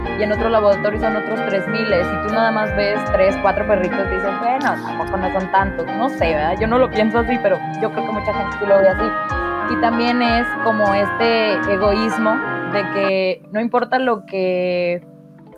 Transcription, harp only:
Already playing: A#2 A#3 G#4 A#4
0.05 D4
0.21 G#4
0.38 A#4
0.54 G#4
0.70 D#3
0.85 D#4
1.01 G4
1.17 A#4
1.34 D#5
1.50 A#4
1.66 D#3
1.81 D#4
1.98 G4
2.15 A#4
2.31 D#5
2.47 A#4
2.62 G#2
2.78 C4
2.94 F4
3.11 G#4
3.28 C5
3.44 G#4
3.59 G#2
3.75 C4
3.92 F4
4.08 G#4
4.25 C5
4.41 G#4
4.56 A#2
4.71 A#3
4.88 D4
5.05 G#4
5.22 A#4
5.38 G#4
5.54 C3
5.70 G3
5.87 D#4
6.05 G4
6.22 A#2
6.40 D4 G#4
6.56 D#3
6.74 D#4
6.91 G4
7.10 A#4
7.28 D#5
7.45 A#4
7.62 D#3
7.79 D#4
7.96 G4
8.15 A#4
8.33 D#5
8.48 G#2 A#4
8.52 C4
8.57 D#4
8.61 G#4
10.37 A#2
10.42 A#3
10.46 D#4
10.50 G4
12.24 C3
12.29 G#3
12.33 D#4
12.38 G#4

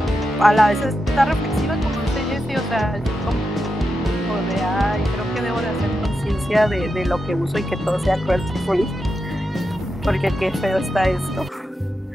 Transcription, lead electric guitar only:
6.04 A#4
6.29 C#5
6.55 F#5
6.81 D#5
7.54 C#5
8.03 B4
8.27 A#4
8.38 A#4
8.51 B4
9.02 A#4
10.03 A#4
10.29 C#5
10.53 F#5
10.78 D#5

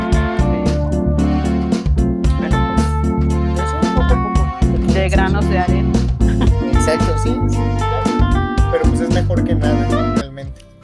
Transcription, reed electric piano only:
Already playing: F#3 A3 C4 F4
0.38 F#3 A3 C4 F4
0.91 F#3 A3 C4 F4
1.17 F#3 A3 C4 D4
1.44 F#3 A3 C4 F4
1.97 F#3 A3 C4 F4
2.38 F#3 A3 C4 F4
3.03 F#3 A3 C4 F4
3.82 F#3 A3 C4 F4
4.61 F#3 A3 C4 F4
5.14 F#3 A3 C4 F4
5.41 F#3 A3 C4 F4
5.67 F#3 A3 C4 F4
6.19 F#3 A3 C4 F4
6.61 A#3 B3 D4 F4
7.25 A#3 B3 D4 F4
8.05 A#3 B3 D4 F4
8.83 A#3 B3 D4 F4
9.36 A#3 B3 D4 E4
9.63 A#3 B3 D4 F4
9.88 A#3 B3 D4 F4

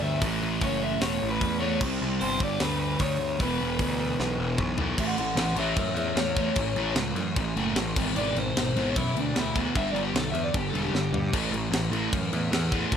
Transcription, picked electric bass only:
0.02 D2
0.22 A1
0.42 A1
0.61 F#1
1.01 E1
1.22 A1
1.42 E2
1.81 C2
2.02 C2
2.21 G1
2.40 G1
2.60 D2
3.00 D2
3.20 D2
3.40 E1
3.61 E1
3.80 D2
4.20 B1
4.39 E1
4.58 B1
4.97 A1
5.17 A1
5.35 A1
5.55 A1
5.76 F#2
5.94 E2
6.15 E2
6.56 A1
6.76 A1
6.96 C#2
7.15 F#2
7.36 A1
7.56 F#1
7.76 A1
7.97 G#1
8.16 G#1
8.35 G#1
8.56 G#1
8.76 G#1
8.96 F#2
9.15 D2
9.35 D2
9.76 G1
9.93 G1
10.13 B1
10.33 E2
10.54 G1
10.74 E1
10.94 G1
11.12 G2
11.34 A1
11.51 A1
11.71 A1
11.91 A1
12.13 F#2
12.33 E2
12.51 E2
12.93 A1

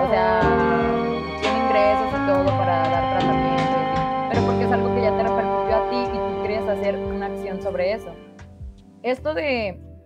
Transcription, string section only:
Already playing: A4 D5 F#5 C6
0.39 A#4 D#5 G5 C#6
2.48 A#4 F#5 G#5 C6
4.34 A#3 F4 A4 D5 G5

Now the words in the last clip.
O sea, mm, tiene ingresos y todo para dar tratamiento y así, pero porque es algo que ya te repercutió a ti y tú querías hacer una acción sobre eso. Esto de,